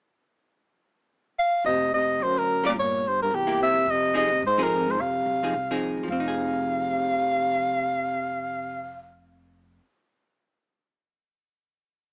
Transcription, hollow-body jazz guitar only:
0, 0, Header, 1, 2, 480
1, 0, Start_track
1, 0, Key_signature, -4, "minor"
1, 0, Tempo, 278422
1, 928, Time_signature, 4, 2, 24, 8
1, 20897, End_track
2, 0, Start_track
2, 0, Title_t, "Hollow-body jazz guitar"
2, 0, Program_c, 0, 26
2, 4544, Note_on_c, 0, 61, 57
2, 4546, Note_on_c, 0, 55, 51
2, 4560, Note_on_c, 0, 70, 59
2, 4562, Note_on_c, 0, 65, 53
2, 4732, Note_off_c, 0, 61, 0
2, 4733, Note_off_c, 0, 55, 0
2, 4740, Note_off_c, 0, 70, 0
2, 4741, Note_off_c, 0, 65, 0
2, 5982, Note_on_c, 0, 58, 54
2, 5984, Note_on_c, 0, 64, 60
2, 6012, Note_on_c, 0, 67, 60
2, 6630, Note_off_c, 0, 58, 0
2, 6631, Note_off_c, 0, 64, 0
2, 6645, Note_off_c, 0, 67, 0
2, 7131, Note_on_c, 0, 53, 57
2, 7144, Note_on_c, 0, 60, 57
2, 7147, Note_on_c, 0, 63, 54
2, 7159, Note_on_c, 0, 68, 61
2, 7397, Note_off_c, 0, 53, 0
2, 7403, Note_off_c, 0, 60, 0
2, 7405, Note_off_c, 0, 63, 0
2, 7410, Note_off_c, 0, 68, 0
2, 7891, Note_on_c, 0, 53, 66
2, 7894, Note_on_c, 0, 60, 58
2, 7906, Note_on_c, 0, 63, 66
2, 7913, Note_on_c, 0, 68, 71
2, 8545, Note_off_c, 0, 53, 0
2, 8547, Note_off_c, 0, 60, 0
2, 8553, Note_off_c, 0, 63, 0
2, 8556, Note_off_c, 0, 68, 0
2, 9362, Note_on_c, 0, 53, 55
2, 9370, Note_on_c, 0, 60, 51
2, 9379, Note_on_c, 0, 63, 54
2, 9381, Note_on_c, 0, 68, 51
2, 9541, Note_off_c, 0, 53, 0
2, 9545, Note_off_c, 0, 60, 0
2, 9550, Note_off_c, 0, 63, 0
2, 9551, Note_off_c, 0, 68, 0
2, 9840, Note_on_c, 0, 53, 51
2, 9842, Note_on_c, 0, 60, 58
2, 9846, Note_on_c, 0, 63, 58
2, 9856, Note_on_c, 0, 68, 55
2, 10379, Note_off_c, 0, 53, 0
2, 10399, Note_on_c, 0, 53, 60
2, 10483, Note_off_c, 0, 60, 0
2, 10485, Note_off_c, 0, 63, 0
2, 10490, Note_off_c, 0, 68, 0
2, 10555, Note_on_c, 0, 60, 61
2, 10691, Note_on_c, 0, 63, 57
2, 10823, Note_on_c, 0, 68, 58
2, 16895, Note_off_c, 0, 53, 0
2, 16972, Note_off_c, 0, 60, 0
2, 17040, Note_off_c, 0, 63, 0
2, 17106, Note_off_c, 0, 68, 0
2, 20897, End_track
0, 0, End_of_file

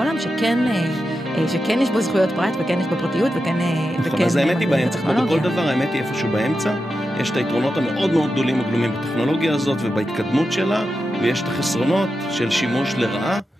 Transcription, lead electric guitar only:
0, 0, Header, 1, 2, 480
1, 0, Start_track
1, 0, Key_signature, -2, "minor"
1, 0, Tempo, 705882
1, 1097, Time_signature, 4, 2, 24, 8
1, 9109, End_track
2, 0, Start_track
2, 0, Title_t, "Lead electric guitar"
2, 0, Program_c, 0, 29
2, 0, Note_on_c, 0, 63, 90
2, 760, Note_off_c, 0, 63, 0
2, 855, Note_on_c, 0, 60, 98
2, 2920, Note_off_c, 0, 60, 0
2, 3015, Note_on_c, 0, 69, 95
2, 3640, Note_off_c, 0, 69, 0
2, 3736, Note_on_c, 0, 67, 86
2, 4600, Note_off_c, 0, 67, 0
2, 4696, Note_on_c, 0, 62, 95
2, 6760, Note_off_c, 0, 62, 0
2, 6856, Note_on_c, 0, 65, 96
2, 7480, Note_off_c, 0, 65, 0
2, 7577, Note_on_c, 0, 62, 89
2, 8441, Note_off_c, 0, 62, 0
2, 8536, Note_on_c, 0, 57, 97
2, 9109, Note_off_c, 0, 57, 0
2, 9109, End_track
0, 0, End_of_file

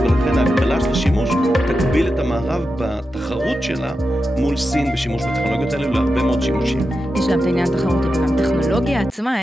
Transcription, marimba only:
0, 0, Header, 1, 2, 480
1, 0, Start_track
1, 0, Key_signature, -3, "minor"
1, 0, Tempo, 487805
1, 83, Time_signature, 4, 2, 24, 8
1, 8957, End_track
2, 0, Start_track
2, 0, Title_t, "Marimba"
2, 0, Program_c, 0, 12
2, 80, Note_on_c, 0, 60, 83
2, 151, Note_off_c, 0, 60, 0
2, 320, Note_on_c, 0, 60, 102
2, 391, Note_off_c, 0, 60, 0
2, 558, Note_on_c, 0, 67, 86
2, 683, Note_off_c, 0, 67, 0
2, 688, Note_on_c, 0, 58, 78
2, 790, Note_off_c, 0, 58, 0
2, 1041, Note_on_c, 0, 55, 81
2, 1112, Note_off_c, 0, 55, 0
2, 1278, Note_on_c, 0, 60, 104
2, 1397, Note_off_c, 0, 60, 0
2, 1411, Note_on_c, 0, 70, 100
2, 1516, Note_off_c, 0, 70, 0
2, 1521, Note_on_c, 0, 65, 81
2, 1638, Note_off_c, 0, 65, 0
2, 1651, Note_on_c, 0, 67, 78
2, 1751, Note_off_c, 0, 67, 0
2, 1893, Note_on_c, 0, 67, 76
2, 1992, Note_off_c, 0, 67, 0
2, 5840, Note_on_c, 0, 60, 71
2, 5911, Note_off_c, 0, 60, 0
2, 6075, Note_on_c, 0, 60, 91
2, 6149, Note_off_c, 0, 60, 0
2, 6317, Note_on_c, 0, 67, 75
2, 6443, Note_off_c, 0, 67, 0
2, 6448, Note_on_c, 0, 58, 69
2, 6549, Note_off_c, 0, 58, 0
2, 6801, Note_on_c, 0, 55, 76
2, 6871, Note_off_c, 0, 55, 0
2, 7039, Note_on_c, 0, 60, 91
2, 7157, Note_off_c, 0, 60, 0
2, 7167, Note_on_c, 0, 70, 88
2, 7274, Note_off_c, 0, 70, 0
2, 7277, Note_on_c, 0, 65, 73
2, 7396, Note_off_c, 0, 65, 0
2, 7407, Note_on_c, 0, 67, 70
2, 7509, Note_off_c, 0, 67, 0
2, 7649, Note_on_c, 0, 67, 67
2, 7750, Note_off_c, 0, 67, 0
2, 7758, Note_on_c, 0, 60, 72
2, 7830, Note_off_c, 0, 60, 0
2, 8000, Note_on_c, 0, 60, 91
2, 8071, Note_off_c, 0, 60, 0
2, 8241, Note_on_c, 0, 67, 76
2, 8364, Note_off_c, 0, 67, 0
2, 8372, Note_on_c, 0, 58, 68
2, 8471, Note_off_c, 0, 58, 0
2, 8720, Note_on_c, 0, 55, 73
2, 8791, Note_off_c, 0, 55, 0
2, 8957, End_track
0, 0, End_of_file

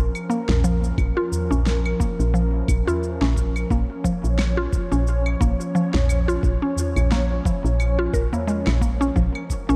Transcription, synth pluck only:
0, 0, Header, 1, 2, 480
1, 0, Start_track
1, 0, Key_signature, -5, "minor"
1, 0, Tempo, 681818
1, 690, Time_signature, 4, 2, 24, 8
1, 6865, End_track
2, 0, Start_track
2, 0, Title_t, "Synth pluck"
2, 0, Program_c, 0, 84
2, 209, Note_on_c, 0, 58, 79
2, 287, Note_off_c, 0, 58, 0
2, 451, Note_on_c, 0, 53, 77
2, 813, Note_off_c, 0, 53, 0
2, 822, Note_on_c, 0, 65, 98
2, 1050, Note_off_c, 0, 65, 0
2, 1060, Note_on_c, 0, 61, 74
2, 1123, Note_off_c, 0, 61, 0
2, 1407, Note_on_c, 0, 58, 73
2, 1486, Note_off_c, 0, 58, 0
2, 1646, Note_on_c, 0, 53, 78
2, 2010, Note_off_c, 0, 53, 0
2, 2024, Note_on_c, 0, 65, 91
2, 2251, Note_off_c, 0, 65, 0
2, 2263, Note_on_c, 0, 61, 78
2, 2324, Note_off_c, 0, 61, 0
2, 2610, Note_on_c, 0, 58, 80
2, 2687, Note_off_c, 0, 58, 0
2, 2846, Note_on_c, 0, 53, 80
2, 3210, Note_off_c, 0, 53, 0
2, 3220, Note_on_c, 0, 65, 105
2, 3449, Note_off_c, 0, 65, 0
2, 3461, Note_on_c, 0, 61, 80
2, 3523, Note_off_c, 0, 61, 0
2, 3806, Note_on_c, 0, 58, 79
2, 3885, Note_off_c, 0, 58, 0
2, 4048, Note_on_c, 0, 53, 76
2, 4411, Note_off_c, 0, 53, 0
2, 4423, Note_on_c, 0, 65, 96
2, 4650, Note_off_c, 0, 65, 0
2, 4662, Note_on_c, 0, 61, 76
2, 4723, Note_off_c, 0, 61, 0
2, 5010, Note_on_c, 0, 58, 86
2, 5087, Note_off_c, 0, 58, 0
2, 5249, Note_on_c, 0, 53, 76
2, 5612, Note_off_c, 0, 53, 0
2, 5623, Note_on_c, 0, 65, 100
2, 5718, Note_off_c, 0, 65, 0
2, 5727, Note_on_c, 0, 70, 79
2, 5857, Note_off_c, 0, 70, 0
2, 5863, Note_on_c, 0, 58, 74
2, 5963, Note_off_c, 0, 58, 0
2, 5966, Note_on_c, 0, 56, 75
2, 6090, Note_off_c, 0, 56, 0
2, 6205, Note_on_c, 0, 58, 75
2, 6336, Note_off_c, 0, 58, 0
2, 6341, Note_on_c, 0, 61, 99
2, 6437, Note_off_c, 0, 61, 0
2, 6448, Note_on_c, 0, 53, 78
2, 6811, Note_off_c, 0, 53, 0
2, 6822, Note_on_c, 0, 61, 94
2, 6865, Note_off_c, 0, 61, 0
2, 6865, End_track
0, 0, End_of_file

